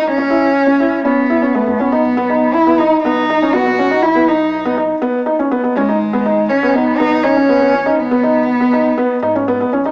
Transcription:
X:1
M:4/4
L:1/16
Q:1/4=121
K:Bmix
V:1 name="Cello"
C8 B,4 A,2 B,2- | B,4 E2 D2 D4 F4 | E2 D4 z8 G,2- | G,4 C2 B,2 D2 C6 |
B,12 z4 |]
V:2 name="Felt piano"
z C E2 z C E2 C2 E C B, B, C D | z B, D2 z B, D2 B,2 D C B, B, C D | z B, D2 z B, D2 B,2 D C B, B, C D | z B, D2 z B, D2 B,2 D C B, B, C D |
z B, D2 z B, D2 B,2 D C B, B, C D |]
V:3 name="Sub bass" clef=bass
F,,,6- F,,, z6 F,, C,, z | B,,,6- B,,, z B,,,6- B,,, z | B,,,6- B,,, z8 z | G,,,6- G,,, z G,,,6- G,,, z |
G,,,6- G,,, z3 G,,3 z B,,, z |]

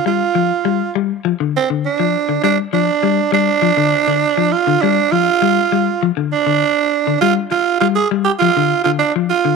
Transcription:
X:1
M:4/4
L:1/16
Q:1/4=101
K:Dphr
V:1 name="Tenor saxophone"
F6 z4 C2 D4 | D2 D4 D8 F2 | D2 F6 z2 D6 | F2 F2 F _A2 G F3 F D2 F2 |]
V:2 name="Clean electric guitar" clef=bass
G,2 F,2 G,2 G,2 F, D,2 D,2 F,2 D, | G,2 F,2 G,2 G,2 F, D,2 D,2 F,2 D, | G,2 F,2 G,2 G,2 F, D,2 D,2 z2 D, | G,2 z2 G,2 G,2 F, D,2 D,2 F,2 D, |]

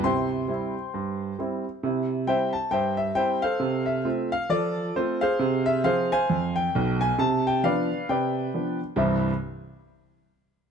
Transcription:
X:1
M:4/4
L:1/8
Q:"Swing" 1/4=134
K:C
V:1 name="Grand piano"
[cgc']6 z2 | z2 [ceg] a [ceg] e [ceg] [Acf]- | [Acf] e2 f [FAd]2 [FAc] [_Acf]- | [_Acf] e [Acf] [cf_a]2 g2 a |
a g [Bdf]2 [Bdg]3 z | [C,,G,,E,G,CEe] z6 z |]
V:2 name="Grand piano"
[C,E]2 [G,CE]2 G,,2 [G,CE]2 | [C,E]2 [G,CE]2 G,,2 [G,CE]2 | C,2 [A,CF]2 F,2 [A,C]2 | C,2 [F,CF]2 F,,2 [B,,,B,,]2 |
C,2 [F,B,D]2 C,2 [F,B,D]2 | z8 |]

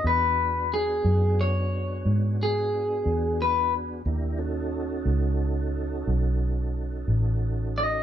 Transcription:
X:1
M:12/8
L:1/8
Q:3/8=60
K:Bmix
V:1 name="Clean electric guitar"
B2 G2 c3 G3 B z | z8 z3 d |]
V:2 name="Tonewheel organ"
[B,=DFG]12 | [=DE=G^A] [C^DF=A]8- [CDFA]3 |]
V:3 name="Fingered electric bass" clef=bass
E,,3 F,,3 G,,3 E,,3 | D,,3 C,,3 B,,,3 A,,,3 |]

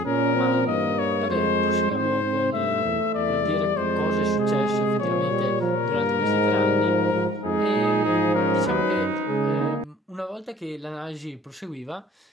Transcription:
X:1
M:4/4
L:1/8
Q:1/4=98
K:Fphr
V:1 name="Trumpet"
B2 e d c2 c2 | =e2 =d2 c2 A2 | d2 B6 | [K:C#mix] G2 G A B z G2 |]
V:2 name="Trumpet"
z8 | z8 | z8 | [K:C#mix] D3 C D3 D |]
V:3 name="Trombone" clef=bass
D C B,2 A,2 C C | =A,3 =G, _A,3 A, | F, =G, F, B, A, G, F, F, | [K:C#mix] G,2 E,2 F, z G, A, |]
V:4 name="Bass trombone" clef=bass
B,,2 =G,,2 F,,2 A,,2 | =G,, =E,, E,,2 F,,2 C, C, | B,,3 =G,, A,,3 A,, | [K:C#mix] E,, A,, G,,2 D,, F,, C, z |]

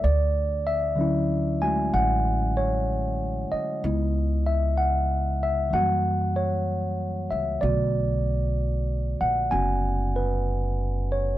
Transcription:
X:1
M:4/4
L:1/8
Q:"Swing" 1/4=63
K:Dlyd
V:1 name="Tine electric piano"
d e2 g f c2 ^d- | ^d e f e f c2 e | d3 f g B2 c |]
V:2 name="Tine electric piano"
z2 [D,F,CE] [G,A,F]4- [G,A,F] | [C,G,B,E]4 [E,=G,^A,F]4 | [D,A,B,F]4 [B,CF]4 |]
V:3 name="Upright bass" clef=bass
D,,4 A,,,3 z | C,,4 F,,3 C,, | B,,,3 ^A,,, F,,,4 |]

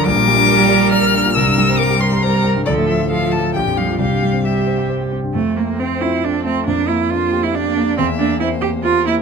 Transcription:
X:1
M:3/4
L:1/16
Q:1/4=137
K:F
V:1 name="Violin"
d'8 f'4 | e'4 d'2 c'2 b2 z2 | d2 e2 f2 a2 g2 f2 | f4 e4 z4 |
z4 c4 A4 | B4 c4 d4 | e4 c4 B4 |]
V:2 name="Viola"
B12 | B8 B4 | A4 A4 G4 | G4 G6 z2 |
C12 | B,12- | B,12 |]
V:3 name="Cello"
G,12 | G,8 G,4 | F,4 F,4 F,4 | G,4 G,6 z2 |
A,2 B,2 C2 E2 D2 C2 | D2 E2 F3 E D4 | C2 D2 E2 G2 F2 E2 |]
V:4 name="Grand piano"
B,,, B,, G, D B G d b d B D B,, | C,, G,, G, C B G c b c B C G,, | D,, A,, F, F A F f a B,,, F,, G, F | C,, G,, G, C G C c g c G C G,, |
F,,2 A,2 C2 F2 C2 A,2 | F,,2 B,2 D2 G2 D2 B,2 | E,,2 B,2 C2 G2 C2 B,2 |]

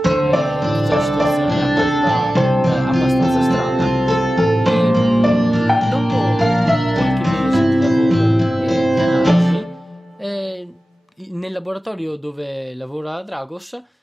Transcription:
X:1
M:4/4
L:1/16
Q:"Swing 16ths" 1/4=104
K:Dm
V:1 name="Upright piano"
c2 d4 d2 d8 | c6 z8 A2 | c4 d3 g4- g f2 e2- | e12 z4 |
d2 z12 z2 |]
V:2 name="Steel-string acoustic guitar"
D,2 C2 D2 A2 C2 D2 A2 D2 | C,2 C2 F2 A2 C2 F2 A2 F2 | B,,2 B,2 D2 B2 B,2 D2 B2 D2 | C,2 C2 E2 c2 C2 E2 c2 E2 |
[D,F,CDA]2 z12 z2 |]
V:3 name="Upright bass" clef=bass
D,,2 D,,2 A,,,2 C,,2 D,,2 C,,2 D,,2 B,,,2 | C,,2 C,,2 C,,2 E,,2 D,,2 C,,4 A,,,2 | B,,,2 B,,,2 F,,2 A,,,2 B,,,2 A,,,2 B,,,2 B,,,2 | C,,2 C,,2 G,,,2 B,,,2 A,,,2 G,,,4 C,,2 |
D,,2 z12 z2 |]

